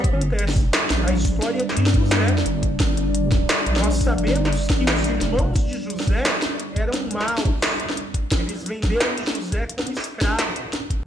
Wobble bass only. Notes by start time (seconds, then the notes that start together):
0.04 G1
0.52 F#1
0.90 A#1
1.77 G2
2.25 F#2
2.46 G1
2.80 G1
3.66 A#1
4.18 G1
4.70 A1
5.21 F1